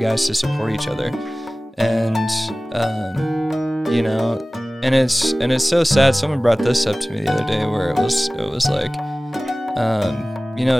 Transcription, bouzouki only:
0.10 0.43 D5 medium
0.44 0.76 C5 medium
0.78 1.43 D5 medium
1.80 2.15 D#5 loud
2.15 2.82 A5 loud
2.82 3.47 F#5 medium
3.52 3.85 D#5 medium
3.86 4.19 D5 medium
4.19 4.51 D#5 medium
4.55 5.53 D5 medium
6.93 7.25 G5 medium
7.27 7.92 F#5 loud
7.96 8.07 F#5 medium
8.07 8.65 G5 medium
8.65 9.33 F#5 medium
9.34 9.39 F#5 medium
9.39 9.47 D#5 medium
9.48 10.01 F#5 medium
10.02 10.70 D#5 loud

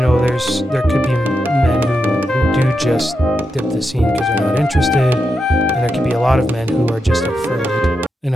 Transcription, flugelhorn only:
0.00 0.10 D#5 medium
0.11 0.32 B4 medium
0.31 0.49 C5 medium
0.69 0.89 D#5 medium
0.87 1.10 D5 medium
1.08 1.46 C5 medium
1.45 1.68 F5 medium
1.66 1.88 D#5 medium
1.87 2.25 D5 medium
2.28 2.65 C5 medium
2.64 2.85 D5 medium
2.84 2.94 D#5 medium
2.93 3.02 F5 medium
3.01 3.10 D#5 medium
3.09 3.17 F5 medium
3.15 3.41 D#5 medium
4.01 4.18 F5 medium
4.20 4.41 G5 loud
4.40 4.62 D#5 medium
4.61 4.71 F5 medium
4.72 4.80 G#5 medium
4.78 5.01 G5 loud
4.99 5.40 D#5 medium
5.38 5.76 G5 loud
5.74 5.95 F5 medium
5.94 6.14 D#5 medium
6.12 6.30 F5 medium
7.10 7.21 C5 loud
7.20 7.30 C#5 medium
7.29 7.49 A#4 medium
7.47 7.56 C5 medium
7.57 7.67 C#5 medium
7.66 7.94 C5 loud
7.97 8.04 C5 medium

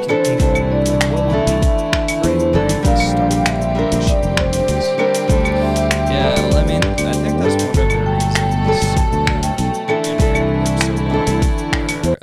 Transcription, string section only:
0.09 7.70 D3 medium
0.09 2.82 A3 medium
0.09 2.82 E4 medium
2.84 7.70 C4 medium
2.84 7.70 G4 medium
7.74 9.87 B2 medium
7.74 12.14 A3 medium
7.74 9.87 A4 medium
9.89 12.14 D3 medium
9.89 12.14 E4 medium

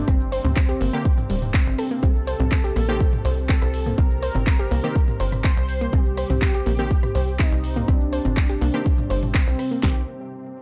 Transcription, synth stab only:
0.93 1.05 D3 loud
0.93 1.05 A#3 medium
0.93 1.05 G4 loud
2.89 3.00 D#3 medium
2.89 3.00 C4 medium
2.89 3.00 G4 loud
4.84 4.95 D#3 loud
4.84 4.95 C4 medium
4.84 4.95 G4 loud
6.79 6.90 D#3 medium
6.79 6.90 C4 medium
6.79 6.90 G4 loud
8.74 8.85 D#3 medium
8.74 8.85 C4 medium
8.74 8.85 G4 loud
9.83 10.02 D#3 medium
9.83 10.02 C4 medium
9.83 10.02 G4 loud

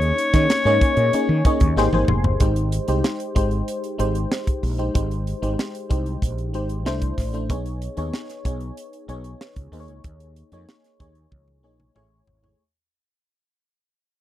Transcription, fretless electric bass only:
0.00 0.11 D#2 loud
0.34 0.46 D#3 medium
0.65 0.78 G#2 medium
0.97 1.09 A#2 medium
1.13 muted fretless electric bass stroke medium
1.29 1.41 D#3 loud
1.61 1.73 D#2 loud
1.76 1.89 G#1 medium
1.92 2.05 G#1 medium
2.08 2.24 F1 loud
2.24 2.37 G1 medium
2.40 2.78 G#1 loud
2.88 3.01 C2 medium
3.36 3.61 G#1 medium
4.00 4.24 G#1 loud
4.63 4.88 A#1 medium
4.95 5.32 G#1 loud
5.42 5.55 G#1 medium
5.91 6.15 C2 medium
6.22 6.54 A#1 loud
6.54 6.86 G#1 medium
6.86 7.11 C2 medium
7.18 7.50 A1 medium
7.50 7.87 B1 loud
7.97 8.10 D#2 medium
8.45 8.70 B1 medium
9.08 9.34 B1 loud
9.56 9.69 C#2 medium
9.72 9.88 D#2 loud
9.88 10.01 C#2 medium
10.04 10.42 D#2 medium
10.52 10.64 F2 medium
11.00 11.25 D#2 medium
11.32 11.64 C#2 loud
11.64 11.89 A#1 medium
11.96 12.21 A1 medium
12.27 12.52 G#1 medium

